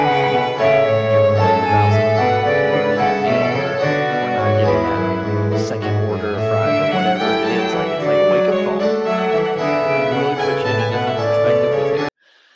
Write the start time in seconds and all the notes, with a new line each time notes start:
Already playing: B3 E4 B4
0.05 C#3 F#5
0.33 B2
0.55 C#4 E4 A4
0.60 C#3 C#5 E5
0.86 A2 C#5
1.12 G#2
1.34 C#4 F#4 A4
1.38 F#2 A4 A5
1.66 G#2 G#5
1.92 A2 E5
2.15 D4 F#4 A4 F#5
2.19 B2 B4
2.45 C#3 D5
2.72 D3
2.95 C#4 E4 A4
2.99 C#3 A4 F#5
3.26 B2 E5
3.53 C#3 C#5
3.77 D3 B3 F#4 B4 D5
3.82 D3 F#4
4.09 B2
4.37 G#2 C#5
4.62 B3 G#4 B4
4.66 E2 E4 B4
4.95 F#2
5.23 G#2
5.51 A2 E4
5.80 G#2 F#4
6.08 F#2 G#4
6.36 A2 E5
6.64 D3
6.91 F#3 F#5
7.18 A3 C#4 E4 G4 A4 G5
7.45 F#3 A5
7.58 G5
7.72 E3 F#5
7.87 E5
7.98 D3 F#4 D5
8.26 F#3
8.52 G#3 C#5
8.79 A3 D4 F#4 A4 D5
9.05 F#3 E5
9.18 F#5
9.31 E3 E5
9.45 F#5
9.57 D3 B3 E4 G#4 B4 E5
9.84 C#3
10.10 B2 F#5
10.36 C#3 C#4 E4 A4 B4 G#5
10.64 A2 A5
10.80 G#5
10.91 B2 F#5
11.07 E5
11.16 A2 C#4 E4 A4 D5
11.44 B2
11.70 C#3 C#5
11.96 D3 D4 F#4 A4 G#5